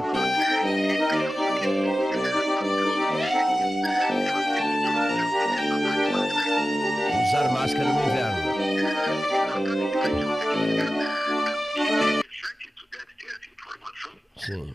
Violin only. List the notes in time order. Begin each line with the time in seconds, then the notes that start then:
0.14 G5
0.65 D#5
1.13 D5
1.20 C5
1.29 D5
1.64 C5
1.69 D5
1.77 C5
2.13 D5
2.62 D5
3.12 F#5
3.87 F#5
4.01 A5
4.11 G5
4.59 A5
5.09 A#5
5.57 G5
6.06 A5
6.57 A#5
7.07 F#5
7.58 G5
7.83 F#5
8.08 G5
8.58 D#5
9.07 D5
9.48 D5
9.55 C5
10.02 D5
10.53 D#5
10.96 D#5
11.02 D5
11.77 D#5
11.98 D5
12.08 D#5
12.13 D5